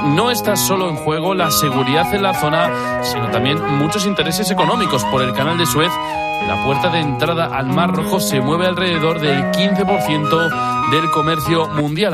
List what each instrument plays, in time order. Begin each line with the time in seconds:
Already playing: clean electric guitar G#2 G#3, flute G#5
0.45 clean electric guitar B2 B3
0.75 clean electric guitar D#3 D#4
1.39 clean electric guitar G#2 G#3, flute D#6
1.71 clean electric guitar B2 B3
1.77 flute B5
1.92 flute G#5
2.05 flute F#5
2.24 flute G#5
2.34 clean electric guitar D3 D4, flute F#5
2.50 flute D#5
2.64 clean electric guitar B2 B3, flute B4
2.84 flute D#5
2.99 flute B4
3.15 flute G#4
3.26 clean electric guitar G#2 G#3, flute F#4
3.44 flute G#4
3.60 flute G#4
3.89 clean electric guitar G#3 G#4
4.22 clean electric guitar F#3 F#4
4.57 flute B5
4.74 flute D#6
4.84 clean electric guitar G#2 G#3, flute B5
5.02 flute B5
5.16 flute D#6
5.35 flute B5
5.47 clean electric guitar B2 B3, flute B5
5.64 flute D#6
5.78 clean electric guitar D#3 D#4, flute B5
6.13 flute G#5
6.40 clean electric guitar G#2 G#3
6.73 clean electric guitar B2 B3
7.68 clean electric guitar F#2 F#3
7.99 clean electric guitar G#2 G#3
8.30 clean electric guitar G#2 G#3
8.94 clean electric guitar G#3 G#4
9.25 clean electric guitar F#3 F#4, flute F#5
9.42 flute D#5
9.73 flute F#5
9.88 clean electric guitar G#2 G#3
10.05 flute B5
10.23 flute D#6
10.37 flute F#6
10.51 clean electric guitar B2 B3, flute D#6
10.83 clean electric guitar D#3 D#4
11.45 clean electric guitar G#2 G#3
11.76 clean electric guitar B2 B3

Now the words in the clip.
No está solo en juego la seguridad en la zona, sino también muchos intereses económicos. Por el canal de Suez, la puerta de entrada al Mar Rojo se mueve alrededor del 15% del comercio mundial.